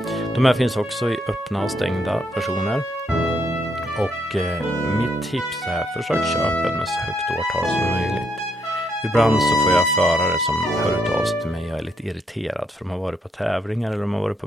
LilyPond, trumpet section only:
\new Staff \with { instrumentName = "Trumpet section" } { \time 4/4 \key e \mixolydian \tempo 4 = 79 cis''4 cis''4 a'4 cis''4 | e''4 \tuplet 3/2 { d''8 e''8 e''8 } b'4 \tuplet 3/2 { b'8 fis''8 fis''8 } | e''4 \tuplet 3/2 { gis''8 gis''8 b''8 } gis''4 \tuplet 3/2 { gis''8 e''8 gis''8 } | b''2 d''8 d''8 r4 | }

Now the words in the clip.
De här finns också i öppna och stängda versioner. Och eh, mitt tips är försök köpa en med så högt årtal som möjligt. Ibland så får jag förare som hör av sig till mig. Jag är lite irriterad för de har varit på tävlingar eller de har varit på